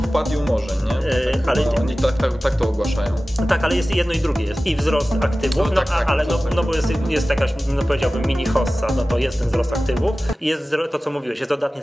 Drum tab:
HH |xxoxxxoxxxoxxxox|xxoxxxoxxxoxxxox|xxoxxxoxxxoxxxox|xxoxxxoxxxoxxxox|
T2 |--o-o--o-o--o-o-|o-o--o-o--o-o--o|-o--o-o--o-o--o-|o--o-o--o-o--o-o|
BD |o---o---o-o-o---|o---o---o---o---|o---o---o-o-o---|o---o---o---o---|

HH |xxoxxxoxxxoxxxox|xxoxxxoxxxoxxxox|
T2 |--o-o--o-o--o-o-|o-o--o-o--o-o--o|
BD |o---o---o-o-o---|o---o---o---o---|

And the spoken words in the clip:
wpłat i umorzeń, nie? E, tak ale, oni tak, tak, tak to ogłaszają. Tak, ale jest jedno i drugie jest. I wzrost aktywów, no, tak, tak, ale no, no bo jest, jest jakaś, no powiedziałbym, mini hossa, no to jest ten wzrost aktywów i jest to, co mówiłeś, jest dodatnie